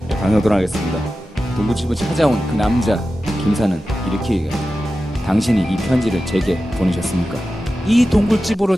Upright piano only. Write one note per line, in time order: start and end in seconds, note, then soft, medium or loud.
0.10 0.36 G4 loud
0.10 0.36 B4 loud
0.10 0.36 E5 medium
0.10 0.36 G5 loud
0.43 0.68 G4 medium
0.43 0.68 B4 medium
0.43 0.68 E5 medium
0.43 0.68 G5 loud
0.74 0.99 G4 medium
0.74 0.99 B4 medium
0.74 0.99 E5 medium
0.74 0.99 G5 medium
1.04 1.30 G4 medium
1.04 1.30 B4 medium
1.04 1.31 E5 medium
1.04 1.30 G5 loud
1.38 1.63 G4 medium
1.38 1.63 B4 medium
1.38 1.63 E5 medium
1.38 1.63 G5 loud
1.68 1.93 G4 loud
1.68 1.93 B4 loud
1.68 1.93 E5 loud
1.68 1.93 G5 loud
2.00 2.25 G4 loud
2.00 2.25 B4 medium
2.00 2.25 E5 medium
2.00 2.25 G5 loud
2.31 2.57 G4 medium
2.31 2.56 B4 medium
2.31 2.56 E5 medium
2.31 2.57 G5 loud
2.62 2.88 G4 loud
2.62 2.88 B4 loud
2.62 2.88 E5 loud
2.62 2.88 G5 loud
2.95 3.20 G4 medium
2.95 3.20 B4 medium
2.95 3.20 E5 medium
2.95 3.20 G5 medium
3.27 3.52 G4 medium
3.27 3.52 B4 medium
3.27 3.52 E5 medium
3.27 3.52 G5 medium
3.57 3.83 G4 medium
3.57 3.83 B4 medium
3.57 3.83 E5 medium
3.57 3.83 G5 medium
3.89 4.14 G4 medium
3.89 4.14 B4 medium
3.89 4.14 E5 medium
3.89 4.14 G5 medium
4.19 4.45 G4 loud
4.19 4.45 B4 medium
4.19 4.45 E5 loud
4.19 4.45 G5 loud
4.53 4.78 G4 medium
4.53 4.78 B4 medium
4.53 4.78 E5 medium
4.53 4.77 G5 loud
4.84 5.09 G4 medium
4.84 5.09 B4 medium
4.84 5.09 E5 medium
4.84 5.09 G5 medium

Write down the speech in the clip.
예, 반응하도록 하겠습니다. 동굴집을 찾아온 그 남자 김사는 이렇게 얘기합니다. 당신이 이 편지를 제게 보내셨습니까? 이 동굴집으로